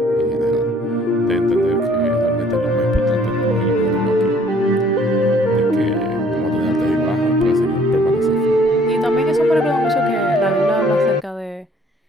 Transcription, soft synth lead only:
0.00 1.06 A#4 loud
1.07 1.57 F4 medium
1.55 1.79 G4 medium
1.80 2.05 D#5 medium
2.04 2.52 D5 medium
2.53 3.52 C5 loud
3.50 3.76 A#4 loud
3.75 4.49 A4 loud
4.48 4.98 G4 loud
4.97 5.45 C5 loud
5.45 5.71 A#4 loud
5.70 5.96 D#4 medium
5.94 6.20 F4 medium
6.19 7.42 D#4 loud
7.40 7.66 F4 loud
7.65 8.15 G4 loud
8.13 8.86 A4 loud
8.86 9.37 A4 loud
9.36 9.62 A#4 loud
9.60 9.84 G5 loud
9.84 10.35 F5 loud
10.33 10.81 D5 loud
10.82 11.21 C5 loud

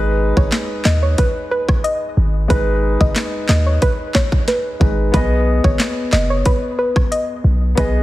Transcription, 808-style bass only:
0.00 0.33 G#1 loud
0.37 0.51 G#1 medium
0.85 1.15 D#2 medium
2.17 2.47 G#1 loud
2.50 2.97 G#1 loud
3.01 3.15 G#1 loud
3.49 3.79 D#2 medium
4.81 5.11 G#1 medium
5.14 5.60 B1 loud
5.64 5.78 G#1 medium
6.13 6.43 F#1 loud
7.44 7.74 B1 loud
7.78 8.02 B1 loud

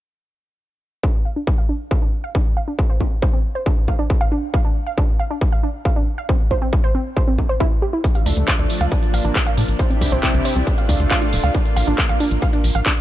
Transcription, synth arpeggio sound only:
1.03 1.09 D4 medium
1.25 1.33 F5 medium
1.36 1.42 D4 medium
1.58 1.66 F5 medium
1.69 1.74 D4 medium
1.91 1.99 F5 medium
2.02 2.07 D4 medium
2.24 2.32 F5 medium
2.35 2.40 D4 medium
2.57 2.65 F5 medium
2.68 2.73 D4 medium
2.90 2.98 C5 medium
3.01 3.06 C4 medium
3.22 3.30 C5 medium
3.33 3.39 C4 medium
3.55 3.63 C5 medium
3.66 3.71 D4 medium
3.88 3.96 F5 medium
3.99 4.04 D4 medium
4.21 4.29 F5 medium
4.32 4.37 D4 medium
4.54 4.62 F5 medium
4.65 4.70 D4 medium
4.86 4.95 F5 medium
4.98 5.03 D4 medium
5.19 5.27 F5 medium
5.31 5.36 D4 medium
5.52 5.60 F5 medium
5.63 5.69 D4 medium
5.85 5.93 F5 medium
5.96 6.01 D4 medium
6.18 6.26 F5 medium
6.29 6.34 C4 medium
6.51 6.59 C5 medium
6.62 6.67 C4 medium
6.84 6.92 C5 medium
6.95 7.00 C4 medium
7.17 7.24 C5 medium
7.28 7.33 C4 medium
7.49 7.55 C5 medium
7.60 7.66 E4 loud
7.82 7.85 G4 medium
7.93 7.99 E4 medium
8.15 8.23 F5 medium
8.26 8.31 D4 medium
8.48 8.56 F5 medium
8.59 8.64 D4 medium
8.81 8.89 F5 medium
8.92 8.97 D4 medium
9.14 9.22 F5 medium
9.25 9.30 D4 medium
9.47 9.54 F5 medium
9.57 9.63 D4 medium
9.79 9.87 C5 medium
9.90 9.96 C4 medium
10.12 10.20 C5 medium
10.23 10.28 C4 medium
10.45 10.53 C5 medium
10.56 10.61 C4 medium
10.78 10.86 F5 medium
10.89 10.94 D4 medium
11.11 11.19 F5 medium
11.22 11.27 D4 medium
11.44 11.52 F5 medium
11.55 11.60 D4 medium
11.76 11.84 F5 medium
11.87 11.93 D4 medium
12.09 12.17 F5 medium
12.20 12.26 D4 medium
12.42 12.50 F5 medium
12.53 12.58 D4 medium
12.75 12.83 F5 medium
12.86 12.91 D4 medium

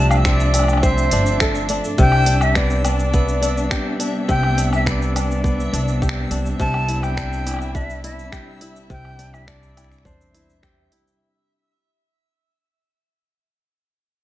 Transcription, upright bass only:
0.00 1.07 C2 medium
1.12 1.79 G1 medium
1.99 3.67 C2 medium
4.29 5.68 C2 medium
5.73 6.26 C2 medium
6.31 6.54 C2 medium
6.60 8.28 C2 medium
8.90 10.05 C2 medium
10.05 10.87 E2 loud

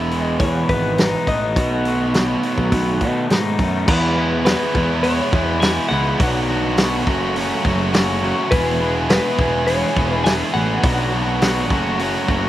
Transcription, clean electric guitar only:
0.00 0.21 E5 loud
0.21 0.36 D#5 loud
0.40 0.67 C#5 medium
0.69 1.29 B4 medium
1.28 3.27 D#5 medium
3.89 4.44 B4 medium
4.45 5.00 B4 medium
5.03 5.60 C#5 medium
5.60 5.88 G#5 loud
5.89 8.17 F#5 loud
8.51 9.09 B4 medium
9.10 9.64 B4 medium
9.67 10.13 C#5 medium
10.13 10.27 B4 medium
10.24 10.32 G#5 loud
10.54 12.48 F#5 loud

